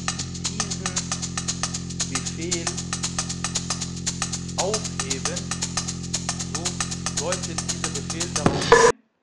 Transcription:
Already playing: sub bass F1
0.08 closed hi-hat, cabasa
0.18 sub bass F1, cabasa
0.35 cabasa
0.45 cabasa
0.60 closed hi-hat, cabasa
0.71 cabasa
0.86 closed hi-hat, cabasa
0.97 cabasa
1.12 closed hi-hat, cabasa
1.23 cabasa
1.38 closed hi-hat, cabasa
1.48 cabasa
1.63 closed hi-hat, cabasa
1.74 cabasa
1.90 cabasa
2.00 cabasa
2.15 closed hi-hat, cabasa
2.26 cabasa
2.42 cabasa
2.52 cabasa
2.67 closed hi-hat, cabasa
2.78 cabasa
2.93 closed hi-hat, cabasa
3.04 cabasa
3.19 closed hi-hat, cabasa
3.29 cabasa
3.44 closed hi-hat, cabasa
3.55 cabasa
3.70 closed hi-hat, cabasa
3.81 cabasa
3.97 cabasa
4.07 cabasa
4.22 closed hi-hat, cabasa
4.33 cabasa
4.48 cabasa
4.59 cabasa
4.74 closed hi-hat, cabasa
4.85 cabasa
5.00 closed hi-hat, cabasa
5.10 cabasa
5.25 closed hi-hat, cabasa
5.36 cabasa
5.51 closed hi-hat, cabasa
5.62 cabasa
5.77 closed hi-hat, cabasa
5.88 cabasa
6.03 cabasa
6.14 cabasa
6.29 closed hi-hat, cabasa
6.40 cabasa
6.55 closed hi-hat, cabasa
6.66 cabasa
6.80 closed hi-hat, cabasa
6.91 cabasa
7.06 closed hi-hat, cabasa
7.17 cabasa
7.32 closed hi-hat, cabasa
7.43 cabasa
7.58 closed hi-hat, cabasa
7.69 cabasa
7.84 closed hi-hat, cabasa
7.95 cabasa
8.10 closed hi-hat, cabasa
8.21 cabasa
8.36 closed hi-hat, cabasa
8.46 sub bass F1, kick, closed hi-hat, ride, crash, cabasa
8.62 closed hi-hat, cabasa
8.72 cross-stick, open hi-hat, ride, cabasa
8.87 sub bass F1

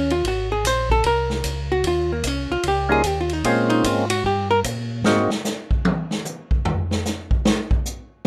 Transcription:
Already playing: tonewheel organ D#2, hollow-body jazz guitar C#4
0.10 hollow-body jazz guitar F4, ride
0.24 tonewheel organ G#1, hollow-body jazz guitar F#4, kick, ride
0.52 hollow-body jazz guitar G#4
0.64 tonewheel organ A#1, hollow-body jazz guitar C5, kick, hi-hat pedal, ride
0.90 hollow-body jazz guitar A4, kick
1.04 tonewheel organ C2, hollow-body jazz guitar A#4, kick, ride
1.30 snare
1.44 tonewheel organ C#2, kick, hi-hat pedal, ride
1.72 hollow-body jazz guitar F#4
1.83 tonewheel organ D#2, kick, ride
1.87 hollow-body jazz guitar F4
2.12 hollow-body jazz guitar A#3
2.23 tonewheel organ C2, hollow-body jazz guitar C#4, kick, hi-hat pedal, ride
2.50 tonewheel organ C2, hollow-body jazz guitar F4
2.63 tonewheel organ C#2, kick, ride
2.68 hollow-body jazz guitar G4
2.89 tonewheel organ G3 A#3 C#4 D#4 F4, hollow-body jazz guitar G#4
3.04 tonewheel organ D#2, hollow-body jazz guitar G4, kick, hi-hat pedal, ride
3.21 hollow-body jazz guitar F4
3.29 hollow-body jazz guitar D#4, ride
3.44 tonewheel organ A#2 G#3 A#3 C4 C#4 F4, hollow-body jazz guitar C#4, kick, ride
3.70 hollow-body jazz guitar D#4, ride
3.84 tonewheel organ G#2, hollow-body jazz guitar F4, kick, hi-hat pedal, ride
4.10 hollow-body jazz guitar F#4, ride
4.24 tonewheel organ G2, hollow-body jazz guitar G4, kick
4.51 hollow-body jazz guitar A#4
4.64 tonewheel organ A#2, kick, hi-hat pedal, ride
5.02 tonewheel organ G#2 G#3 A#3, snare
5.06 tonewheel organ C4 D#4 F#4
5.30 snare
5.45 snare, hi-hat pedal
5.71 kick
5.85 high tom
6.11 snare
6.25 hi-hat pedal, high tom
6.51 kick
6.65 floor tom
6.91 snare
7.05 snare, hi-hat pedal
7.31 kick
7.45 snare
7.71 kick
7.86 hi-hat pedal

